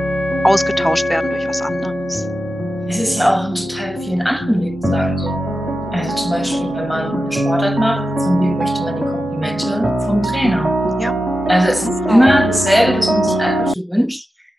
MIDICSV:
0, 0, Header, 1, 3, 480
1, 0, Start_track
1, 0, Key_signature, -5, "major"
1, 0, Tempo, 906344
1, 2564, Time_signature, 12, 3, 24, 8
1, 2564, Key_signature, 6, "major"
1, 2564, Tempo, 841515
1, 4004, Tempo, 818554
1, 6404, Tempo, 800000
1, 7771, End_track
2, 0, Start_track
2, 0, Title_t, "Clarinet"
2, 0, Program_c, 0, 71
2, 0, Note_on_c, 0, 73, 53
2, 1836, Note_off_c, 0, 73, 0
2, 7771, End_track
3, 0, Start_track
3, 0, Title_t, "Grand piano"
3, 0, Program_c, 1, 0
3, 0, Control_c, 1, 64, 127
3, 0, Note_on_c, 1, 37, 38
3, 0, Note_on_c, 1, 53, 26
3, 165, Note_on_c, 1, 60, 30
3, 309, Note_off_c, 1, 53, 0
3, 412, Note_on_c, 1, 65, 29
3, 554, Note_off_c, 1, 60, 0
3, 650, Note_on_c, 1, 60, 27
3, 802, Note_off_c, 1, 65, 0
3, 897, Note_on_c, 1, 53, 26
3, 1038, Note_off_c, 1, 60, 0
3, 1120, Note_off_c, 1, 37, 0
3, 1135, Note_on_c, 1, 44, 28
3, 1279, Note_off_c, 1, 53, 0
3, 1374, Note_on_c, 1, 53, 27
3, 1519, Note_off_c, 1, 44, 0
3, 1621, Note_on_c, 1, 60, 26
3, 1761, Note_off_c, 1, 53, 0
3, 1862, Note_on_c, 1, 65, 29
3, 2002, Note_off_c, 1, 60, 0
3, 2098, Note_on_c, 1, 60, 28
3, 2239, Note_off_c, 1, 65, 0
3, 2332, Note_on_c, 1, 53, 26
3, 2475, Note_off_c, 1, 60, 0
3, 2560, Note_on_c, 1, 30, 46
3, 2560, Note_on_c, 1, 73, 46
3, 2563, Note_on_c, 1, 42, 50
3, 2565, Note_off_c, 1, 53, 0
3, 2574, Control_c, 1, 64, 0
3, 2654, Control_c, 1, 64, 127
3, 2804, Note_on_c, 1, 82, 42
3, 2920, Note_on_c, 1, 56, 38
3, 2949, Note_off_c, 1, 73, 0
3, 3039, Note_on_c, 1, 73, 44
3, 3042, Note_on_c, 1, 61, 42
3, 3114, Note_off_c, 1, 56, 0
3, 3157, Note_on_c, 1, 56, 39
3, 3188, Note_off_c, 1, 82, 0
3, 3235, Note_off_c, 1, 61, 0
3, 3273, Note_on_c, 1, 61, 44
3, 3275, Note_on_c, 1, 80, 48
3, 3352, Note_off_c, 1, 56, 0
3, 3406, Note_on_c, 1, 59, 36
3, 3425, Note_off_c, 1, 73, 0
3, 3471, Note_off_c, 1, 61, 0
3, 3520, Note_on_c, 1, 61, 43
3, 3525, Note_on_c, 1, 73, 42
3, 3526, Note_off_c, 1, 59, 0
3, 3666, Note_off_c, 1, 80, 0
3, 3716, Note_off_c, 1, 61, 0
3, 3758, Note_on_c, 1, 56, 41
3, 3760, Note_on_c, 1, 68, 44
3, 3876, Note_on_c, 1, 61, 43
3, 3910, Note_off_c, 1, 73, 0
3, 3953, Note_off_c, 1, 56, 0
3, 3979, Note_off_c, 1, 30, 0
3, 3981, Note_off_c, 1, 42, 0
3, 3998, Note_on_c, 1, 73, 51
3, 4002, Note_on_c, 1, 49, 46
3, 4071, Note_off_c, 1, 61, 0
3, 4145, Note_off_c, 1, 68, 0
3, 4195, Note_off_c, 1, 49, 0
3, 4242, Note_on_c, 1, 82, 47
3, 4355, Note_on_c, 1, 56, 42
3, 4382, Note_off_c, 1, 73, 0
3, 4470, Note_on_c, 1, 73, 49
3, 4473, Note_on_c, 1, 61, 46
3, 4548, Note_off_c, 1, 56, 0
3, 4604, Note_on_c, 1, 56, 42
3, 4623, Note_off_c, 1, 82, 0
3, 4669, Note_off_c, 1, 61, 0
3, 4729, Note_on_c, 1, 61, 52
3, 4731, Note_on_c, 1, 80, 59
3, 4796, Note_off_c, 1, 56, 0
3, 4853, Note_on_c, 1, 59, 41
3, 4861, Note_off_c, 1, 73, 0
3, 4919, Note_off_c, 1, 61, 0
3, 4968, Note_off_c, 1, 59, 0
3, 4971, Note_on_c, 1, 61, 45
3, 4971, Note_on_c, 1, 73, 48
3, 5113, Note_off_c, 1, 80, 0
3, 5160, Note_off_c, 1, 61, 0
3, 5212, Note_on_c, 1, 68, 53
3, 5213, Note_on_c, 1, 56, 49
3, 5330, Note_on_c, 1, 61, 44
3, 5353, Note_off_c, 1, 73, 0
3, 5402, Note_off_c, 1, 56, 0
3, 5449, Note_off_c, 1, 61, 0
3, 5450, Note_off_c, 1, 68, 0
3, 5451, Note_on_c, 1, 35, 64
3, 5452, Note_on_c, 1, 75, 56
3, 5458, Control_c, 1, 64, 0
3, 5541, Control_c, 1, 64, 127
3, 5688, Note_on_c, 1, 82, 54
3, 5807, Note_on_c, 1, 54, 49
3, 5836, Note_off_c, 1, 75, 0
3, 5927, Note_on_c, 1, 63, 53
3, 5927, Note_on_c, 1, 75, 55
3, 5999, Note_off_c, 1, 54, 0
3, 6048, Note_on_c, 1, 54, 48
3, 6072, Note_off_c, 1, 82, 0
3, 6119, Note_off_c, 1, 63, 0
3, 6173, Note_on_c, 1, 63, 54
3, 6173, Note_on_c, 1, 77, 61
3, 6240, Note_off_c, 1, 54, 0
3, 6292, Note_on_c, 1, 61, 45
3, 6310, Note_off_c, 1, 75, 0
3, 6361, Note_off_c, 1, 63, 0
3, 6404, Note_on_c, 1, 75, 57
3, 6408, Note_off_c, 1, 61, 0
3, 6410, Note_on_c, 1, 63, 52
3, 6554, Note_off_c, 1, 77, 0
3, 6601, Note_off_c, 1, 63, 0
3, 6646, Note_on_c, 1, 65, 56
3, 6647, Note_on_c, 1, 54, 51
3, 6762, Note_on_c, 1, 63, 54
3, 6792, Note_off_c, 1, 75, 0
3, 6840, Note_off_c, 1, 54, 0
3, 6868, Note_off_c, 1, 35, 0
3, 6883, Note_on_c, 1, 75, 64
3, 6885, Note_on_c, 1, 42, 56
3, 6959, Note_off_c, 1, 63, 0
3, 7034, Note_off_c, 1, 65, 0
3, 7081, Note_off_c, 1, 42, 0
3, 7128, Note_on_c, 1, 82, 59
3, 7252, Note_on_c, 1, 54, 50
3, 7272, Note_off_c, 1, 75, 0
3, 7374, Note_on_c, 1, 63, 53
3, 7374, Note_on_c, 1, 75, 63
3, 7443, Note_off_c, 1, 54, 0
3, 7492, Note_on_c, 1, 54, 54
3, 7512, Note_off_c, 1, 82, 0
3, 7563, Note_off_c, 1, 63, 0
3, 7608, Note_on_c, 1, 63, 60
3, 7609, Note_on_c, 1, 77, 62
3, 7681, Note_off_c, 1, 54, 0
3, 7728, Note_on_c, 1, 61, 47
3, 7752, Note_off_c, 1, 75, 0
3, 7771, Note_off_c, 1, 61, 0
3, 7771, Note_off_c, 1, 63, 0
3, 7771, Note_off_c, 1, 77, 0
3, 7771, End_track
0, 0, End_of_file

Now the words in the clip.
ausgetauscht werden durch was anderes. Es ist ja auch in total vielen anderen Lebenslagen so. Also zum Beispiel, wenn man eine Sportart macht, von wem möchte man die Komplimente? Vom Trainer. Ja. Also es ist immer dasselbe, dass man sich einfach so wünscht,